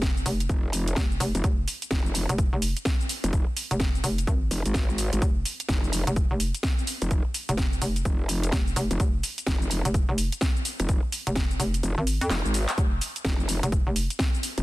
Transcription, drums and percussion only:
0.02 kick, snare, closed hi-hat, shaker
0.17 shaker
0.26 open hi-hat, shaker
0.40 closed hi-hat, shaker
0.49 kick, closed hi-hat, shaker
0.73 open hi-hat, shaker
0.88 closed hi-hat, shaker
0.96 kick, snare, closed hi-hat, shaker
1.12 shaker
1.20 open hi-hat, shaker
1.35 closed hi-hat, shaker
1.44 kick, closed hi-hat, shaker
1.68 open hi-hat, shaker
1.82 closed hi-hat, shaker
1.91 kick, snare, closed hi-hat, shaker
2.06 shaker
2.15 open hi-hat, shaker
2.29 closed hi-hat, shaker
2.38 kick, closed hi-hat, shaker
2.62 open hi-hat, shaker
2.77 closed hi-hat, shaker
2.85 kick, snare, closed hi-hat, shaker
3.01 shaker
3.09 open hi-hat, shaker
3.24 closed hi-hat, shaker
3.33 kick, closed hi-hat, shaker
3.57 open hi-hat, shaker
3.71 closed hi-hat, shaker
3.80 kick, snare, closed hi-hat, shaker
3.95 shaker
4.04 open hi-hat, shaker
4.18 closed hi-hat, shaker
4.27 kick, closed hi-hat, shaker
4.51 open hi-hat, shaker
4.66 closed hi-hat, shaker
4.74 kick, snare, closed hi-hat, shaker
4.90 shaker
4.98 open hi-hat, shaker
5.13 closed hi-hat, shaker
5.22 kick, closed hi-hat, shaker
5.45 open hi-hat, shaker
5.60 closed hi-hat, shaker
5.69 kick, snare, closed hi-hat, shaker
5.84 shaker
5.93 open hi-hat, shaker
6.07 closed hi-hat, shaker
6.16 kick, closed hi-hat, shaker
6.40 open hi-hat, shaker
6.55 closed hi-hat, shaker
6.63 kick, snare, closed hi-hat, shaker
6.79 shaker
6.87 open hi-hat, shaker
7.02 closed hi-hat, shaker
7.11 kick, closed hi-hat, shaker
7.34 open hi-hat, shaker
7.49 closed hi-hat, shaker
7.58 kick, snare, closed hi-hat, shaker
7.73 shaker
7.82 open hi-hat, shaker
7.96 closed hi-hat, shaker
8.05 kick, closed hi-hat, shaker
8.29 open hi-hat, shaker
8.43 closed hi-hat, shaker
8.52 kick, snare, closed hi-hat, shaker
8.67 shaker
8.76 open hi-hat, shaker
8.91 closed hi-hat, shaker
9.00 kick, closed hi-hat, shaker
9.23 open hi-hat, shaker
9.38 closed hi-hat, shaker
9.47 kick, snare, closed hi-hat, shaker
9.62 shaker
9.71 open hi-hat, shaker
9.85 closed hi-hat, shaker
9.94 kick, closed hi-hat, shaker
10.18 open hi-hat, shaker
10.32 closed hi-hat, shaker
10.41 kick, snare, closed hi-hat, shaker
10.56 shaker
10.65 open hi-hat, shaker
10.80 closed hi-hat, shaker
10.89 kick, closed hi-hat, shaker
11.12 open hi-hat, shaker
11.27 closed hi-hat, shaker
11.36 kick, snare, closed hi-hat, shaker
11.51 shaker
11.60 open hi-hat, shaker
11.74 closed hi-hat, shaker
11.83 closed hi-hat, shaker
12.07 open hi-hat, shaker
12.21 closed hi-hat, shaker
12.30 snare, clap, closed hi-hat, shaker
12.45 shaker
12.54 open hi-hat, shaker
12.69 clap, closed hi-hat, shaker
12.78 kick, closed hi-hat, shaker
13.01 open hi-hat, shaker
13.16 closed hi-hat, shaker
13.25 kick, snare, closed hi-hat, shaker
13.40 shaker
13.49 open hi-hat, shaker
13.63 closed hi-hat, shaker
13.72 kick, closed hi-hat, shaker
13.96 open hi-hat, shaker
14.10 closed hi-hat, shaker
14.19 kick, snare, closed hi-hat, shaker
14.34 shaker
14.43 open hi-hat, shaker
14.58 closed hi-hat, shaker

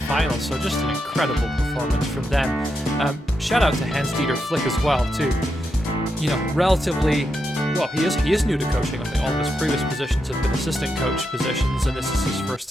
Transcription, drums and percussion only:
0.09 closed hi-hat
0.19 kick, closed hi-hat
0.30 snare, closed hi-hat
0.51 closed hi-hat
0.62 closed hi-hat
0.73 closed hi-hat
0.94 closed hi-hat
1.15 snare, closed hi-hat
1.37 kick, closed hi-hat
1.58 kick, closed hi-hat
1.79 closed hi-hat
1.90 kick, closed hi-hat
2.01 snare, closed hi-hat
2.23 closed hi-hat
2.33 kick, closed hi-hat
2.43 closed hi-hat
2.65 closed hi-hat
2.75 closed hi-hat
2.85 snare, closed hi-hat
3.07 closed hi-hat
3.28 kick, closed hi-hat
3.50 closed hi-hat
3.61 kick, closed hi-hat
3.72 snare, closed hi-hat
3.93 closed hi-hat
4.04 closed hi-hat
4.14 closed hi-hat
4.35 closed hi-hat
4.56 snare, closed hi-hat
4.78 kick, snare, closed hi-hat
4.99 kick, closed hi-hat
5.21 closed hi-hat
5.31 kick, closed hi-hat
5.42 snare, closed hi-hat
5.63 closed hi-hat
5.74 kick, closed hi-hat
5.84 closed hi-hat
6.06 closed hi-hat
6.17 closed hi-hat
6.27 snare, closed hi-hat
6.48 closed hi-hat
6.69 kick, closed hi-hat
6.91 closed hi-hat
7.02 kick, closed hi-hat
7.12 snare, closed hi-hat
7.34 closed hi-hat
7.44 closed hi-hat
7.54 closed hi-hat
7.75 closed hi-hat
7.97 snare, closed hi-hat
8.18 kick, closed hi-hat
8.39 kick, closed hi-hat
8.60 closed hi-hat
8.72 kick, closed hi-hat
8.82 snare, closed hi-hat
9.04 closed hi-hat
9.15 kick, closed hi-hat
9.26 closed hi-hat
9.47 closed hi-hat
9.58 closed hi-hat
9.68 snare, closed hi-hat
9.90 closed hi-hat
10.11 kick, closed hi-hat
10.32 closed hi-hat
10.43 kick, closed hi-hat
10.53 snare, closed hi-hat
10.75 closed hi-hat
10.86 closed hi-hat
10.96 closed hi-hat
11.18 closed hi-hat
11.39 snare, closed hi-hat
11.60 kick, snare, closed hi-hat
11.82 kick, closed hi-hat
12.04 closed hi-hat
12.15 kick, closed hi-hat
12.25 snare, closed hi-hat
12.47 closed hi-hat

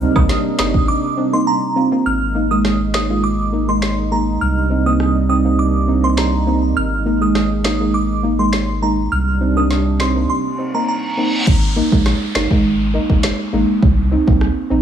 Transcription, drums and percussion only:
0.00 cabasa
0.16 kick, high woodblock
0.29 snare, closed hi-hat
0.59 finger snap, snare, cabasa, high woodblock
0.74 kick
2.65 cross-stick, snare
2.94 finger snap, snare
3.82 finger snap, snare
5.00 cross-stick
6.17 finger snap, snare
7.35 cross-stick, snare
7.64 finger snap, snare
8.53 finger snap, snare
9.71 snare
10.00 finger snap, snare
11.47 kick, crash
11.92 kick
12.06 cross-stick, snare
12.35 finger snap, snare
12.51 kick
13.10 kick
13.23 finger snap, snare
13.82 kick
14.28 kick
14.41 cross-stick

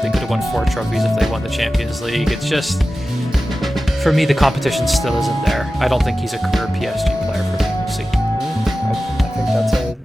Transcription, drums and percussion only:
0.02 closed hi-hat, tambourine
0.13 kick, snare, tambourine, muted conga, high conga
0.28 closed hi-hat, muted conga
0.40 open hi-hat, tambourine, high conga, low conga
0.55 closed hi-hat
0.66 kick, closed hi-hat, tambourine, muted conga, high conga
0.81 closed hi-hat, tambourine, muted conga
0.93 open hi-hat, tambourine
1.08 closed hi-hat, high conga
1.20 kick, snare, tambourine
1.35 closed hi-hat, muted conga, high conga
1.48 open hi-hat
1.61 closed hi-hat, low conga
1.74 kick, closed hi-hat, tambourine, muted conga
1.88 closed hi-hat, muted conga
2.01 open hi-hat, tambourine
2.15 closed hi-hat, tambourine
2.26 kick, snare, tambourine, muted conga, high conga
2.41 closed hi-hat
2.54 open hi-hat, tambourine, high conga, low conga
2.68 closed hi-hat
2.80 kick, closed hi-hat, tambourine, muted conga, high conga
2.94 closed hi-hat, tambourine
3.07 open hi-hat, tambourine
3.21 closed hi-hat, high conga
3.32 kick, snare, tambourine
3.48 snare, tambourine, muted conga, high conga
3.62 snare
3.75 snare, tambourine, low conga
3.87 kick, crash, tambourine, muted conga
4.14 open hi-hat, tambourine
4.39 kick, snare, closed hi-hat, tambourine, muted conga, high conga
4.55 muted conga
4.67 open hi-hat, tambourine, high conga, low conga
4.93 kick, closed hi-hat, tambourine, muted conga, high conga, low conga
5.07 tambourine
5.20 open hi-hat, tambourine
5.46 kick, snare, closed hi-hat, tambourine, muted conga
5.61 tambourine, high conga
5.74 open hi-hat
5.88 tambourine, low conga
6.00 kick, closed hi-hat, tambourine
6.26 open hi-hat, tambourine
6.53 kick, snare, closed hi-hat, tambourine, muted conga, high conga
6.80 open hi-hat, tambourine, high conga, low conga
6.94 tambourine
7.06 kick, closed hi-hat, tambourine, muted conga, high conga, low conga
7.21 tambourine, muted conga
7.33 open hi-hat, tambourine
7.59 kick, snare, closed hi-hat, tambourine, muted conga
7.74 muted conga, high conga
7.87 snare, open hi-hat
8.02 tambourine, low conga
8.13 kick, closed hi-hat, tambourine, muted conga
8.28 muted conga
8.40 open hi-hat, tambourine
8.54 tambourine
8.65 kick, snare, closed hi-hat, tambourine, muted conga, high conga
8.82 muted conga
8.93 open hi-hat, tambourine, high conga, low conga
9.07 tambourine
9.19 kick, closed hi-hat, tambourine, muted conga, high conga, low conga
9.33 tambourine
9.46 open hi-hat, tambourine
9.71 kick, snare, closed hi-hat, tambourine
9.87 muted conga, high conga

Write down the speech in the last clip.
They could have won four trophies if they won the Champions League. It's just for me, the competition still isn't there. I don't think he's a career PSG player for me. We'll see. Mm, I, I think that's a